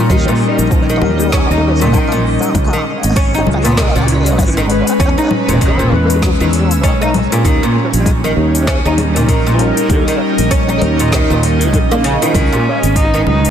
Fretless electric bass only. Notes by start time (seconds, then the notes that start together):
0.10 D#2
0.58 A#1
1.02 D#2
1.50 D#2
1.94 A#1
2.55 C#2
3.04 G#1
3.47 C#2
3.96 C#2
4.38 G#1
5.00 E2
5.48 E1
5.92 E2
6.40 E2
6.83 B1
7.45 D#2
7.94 A#1
8.37 D#2
8.85 D#2
9.28 A#1
9.89 D#2
10.38 A#1
10.82 D#2
11.30 D#2
11.73 A#1
12.35 C#2
12.83 G#1
13.26 C#2